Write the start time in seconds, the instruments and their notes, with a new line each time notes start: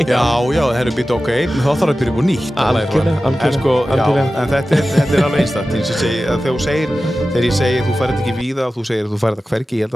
Already playing: violin section C5
0.09 violin section A5
0.23 double bass section D2, cello section D2, viola section D4 A#4, violin section A#4 G5
0.53 double bass section D2, cello section D2, viola section D4 A#4, violin section F5
0.70 violin section E5
0.84 cello section D2, double bass section D2, viola section D4 A#4, violin section A4 D5
1.14 double bass section D2, cello section D2, viola section D4 A#4
1.45 double bass section D2, cello section D2, viola section D4 A#4, violin section A#4
1.75 double bass section D2, cello section D2, viola section D4 A#4, violin section G4
2.05 cello section D2, double bass section D2, viola section D4 A#4, violin section F4
2.35 cello section D2, double bass section D2, viola section D4 A#4
2.65 double bass section G1, cello section G2, viola section E4 A#4, violin section A#4 G5
2.82 violin section E5
2.95 double bass section G1, cello section G2, viola section E4 A#4, violin section F5
3.26 double bass section G1, cello section G2, viola section E4 A#4, violin section E5
3.43 violin section F5
3.56 double bass section G1, cello section G2, viola section E4 A#4, violin section G5
3.74 violin section F5
3.87 double bass section G1, cello section G2, viola section C#4 A4, violin section G4 G5
4.17 double bass section G1, cello section G2, viola section C#4 A4, violin section F5
4.33 violin section E5
4.46 double bass section G1, cello section G2, viola section C#4 A4, violin section A4 D5
4.76 double bass section G1, cello section G2, viola section C#4 A4, violin section E5
5.07 double bass section F1, cello section F2, viola section D4 A4, violin section D5 F5
5.38 double bass section F1, cello section F2, viola section D4 A4, violin section E5
5.53 violin section D5
5.67 double bass section F1, cello section F2, viola section D4 A4, violin section C5
5.98 double bass section F1, cello section F2, viola section D4 A4, violin section A#4
6.28 double bass section F1, cello section F2, viola section D4 A4, violin section A4
6.57 double bass section F1, cello section F2, viola section D4 A4, violin section C5
6.88 double bass section F1, cello section F2, viola section D4 A4
7.18 double bass section F1, cello section F2, viola section D4 A4
7.48 double bass section G1, cello section G2, viola section D4 B4, violin section B4 G5
7.78 double bass section G1, cello section G2, viola section D4 B4, violin section A4
8.09 double bass section G1, cello section G2, viola section D4 B4, violin section B4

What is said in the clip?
Já, já, það er býta ok þá þarf að byrja upp á nýtt að Algjörlega, hann. algjörlega, En, sko, algjörlega. en þetta, er, þetta er alveg einstætt eins og ég segi, að þegar þú segir að þú færið ekki víða og þú segir að þú færið það hvergi, ég held